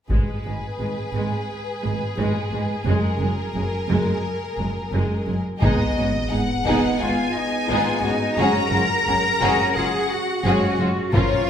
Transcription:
0.10 G#1 G#2 G#3 G#4 B4, taiko
0.45 G#1 G#2 G#3
0.80 G#1 G#2 G#3
1.14 G#1 G#2 G#3
1.83 G#1 G#2 G#3
2.18 G#1 G#2 G#3
2.53 G#1 G#2 G#3
2.86 F#1 F#2 G#3 A#4
3.20 F#1 F#2 G#3
3.55 F#1 F#2 G#3
3.88 F#1 F#2 G#3
4.58 F#1 F#2 G#3
4.93 F#1 F#2 G#3
5.27 F#1 F#2 G#3
5.60 G#1 G#3 B3 D#4 G#4 D#5, taiko, sub drop
5.96 G#1 G#3 B3 C#4 F#4
6.29 G#1 G#3 B3 D#4 G#4 F#5
6.65 G#1 G#3 B3 D#4 G#4, taiko
7.00 G#1 G#3 B3 C#4 F4 F#4 G#5
7.34 D#4
7.68 G#1 G#3 B3 D#4 F4 G#4
8.03 G#1 G#3 B3 C#4 D#4 F#4
8.37 F#1 G#3 C#4 F#4 G#4 A#5
8.71 F#1 G#3 C#4 F4 F#4 A#4
9.07 F#1 G#3 C#4 F#4 G#4
9.41 F#1 G#3 C#4 F#4 G#4
9.75 F#1 G#3 C#4 F4 F#4 G#4 F#5
10.11 F#4
10.45 F#1 G#3 C#4 F#4 G#4
10.79 F#1 G#3 C#4 F4 F#4
11.13 A#1 F3 C#4 F4 A#4 C#5, taiko

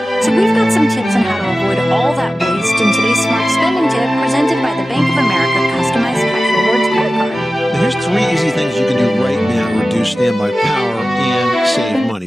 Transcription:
Already playing: G2
0.03 B3 B4 D5 G5 B5
0.22 A1 A2 A3 A4 A5
1.03 G1 G2 G3 G4 G5
1.22 F#1 F#2 F#3 F#4 F#5
1.42 E1 E2 E3 E4 E5
2.40 E2 E3 E4 E5 E6
2.60 A1 A2 A3 C4 E4 E5 D6
2.80 C4
2.99 E4
3.19 A4
3.38 E4 C6
3.58 C4 B5
3.77 C2 C3 A3 C5 A5
3.97 C4
4.17 E4
4.37 A4
4.56 E4
4.75 C4
4.95 E1 E2 C4 E4 G4 C5 C6
5.14 C4 E4 G4 C5
5.34 E1 E2 C4 E4 G4 C5
5.54 C4 E4 G4 C5
5.73 E1 E2 C4 E4 G4 C5 A5
5.93 C4 E4 G4 C5 G5
6.13 D2 A3 F#4 A4 D5 B5
6.33 A3 F#4 A4 D5
6.52 D2 A3 F#4 A4 D5
6.72 A3 F#4 A4 D5
6.92 D2 A3 F#4 A4 D5 A5
7.12 A3 F#4 A4 D5 A5
7.32 E1 E2 E3 E4 G4 B4 G5
7.52 E3 E4 G4 B4
7.72 E1 E2 E3 E4 G4 B4
7.92 E3 E4 G4 B4
8.11 C2 E3 E4 G4 A4 F#5
8.31 E3 E4 G4 A4 E5
8.52 D2 G3 D4 G4 B4 D5
8.73 G3 D4 G4 B4
8.93 D2 A2 G3 D4 G4 B4
9.14 G2 G3 D4 G4 B4
9.34 D2 F#2 A3 D4 F#4 A4
9.55 E2 A3 D4 F#4 A4
9.75 G1 G2 B3
9.95 D4
10.15 G3 B4 D5
10.55 A4 D5
10.75 G4
10.95 G1 G2 B3 F#4
11.33 D5
11.53 E4
11.72 A3 D4 D5
11.93 C4

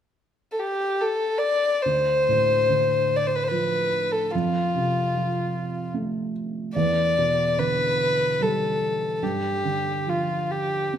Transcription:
0.52 A4
0.60 G4
1.01 A4
1.38 D5
1.82 D2 C5
2.29 A2
2.69 D3
3.16 D5
3.27 C5
3.35 B4
3.43 C5
3.48 F3 B4
4.11 A4
4.31 F2 F4
4.75 C3
5.15 F3
5.94 A3
6.75 E2 D5
7.18 B2
7.58 D3 B4
8.41 G3 A4
9.17 A4
9.22 G2 G4
9.65 D3
10.07 F3 F4
10.51 G4
10.93 B3

